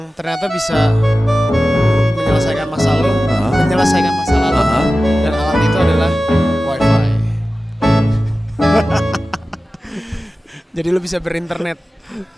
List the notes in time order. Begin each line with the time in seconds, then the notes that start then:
0.26 F#5
0.50 E5
0.70 A1 A2 E3 A3 C#4 A4
0.75 E5
1.03 C#5
1.27 D5
1.48 E1 E2 E3 A3 C#4 A4
1.53 C#5
1.74 A1 A2 F#3 A3 C#4 G#4
2.17 C#5
2.26 A1 A2 F#3 A3 C#4 G#4
2.54 D5
2.75 G#1 G#2 E3 B3 C#4 G#4 E5
3.03 C#5
3.28 E5
3.51 G#1 G#2 E3 B3 C#4 G#4 F#5
3.77 F#1 F#2 F#3 A3 C#4 G#4 G#5
4.27 C#2 C#3 F#3 A3 C#4 G#4 F#5
4.51 C2 E5
4.58 B1
4.64 C2
4.71 C#2 E3
4.77 D2 D3 A3 D4 E4 A4 E5
5.04 C#5
5.32 D5
5.53 A1 A2 E3 A3 D4 E4 A4 B4
5.77 E2 E3 A3 C#4 E4 A4 C#5
6.28 E2 E3 G#3 B3 D4 E4 G#4
6.80 A1 C#3 E3 A3 C#4 E4 C#5 E5 A5
7.82 A1 C#3 E3 A3 C#4 E4 C#5 E5 A5
8.59 E2 D3 E3 G#3 B3 D4 E4 D5 E5 G#5
8.86 A1 A3 C#4 E4 A4 C#5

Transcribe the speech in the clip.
ternyata bisa menyelesaikan masa lu, Heeh. menyelesaikan masa lalu ah. dan alat itu adalah wifi. Jadi lu bisa berinternet.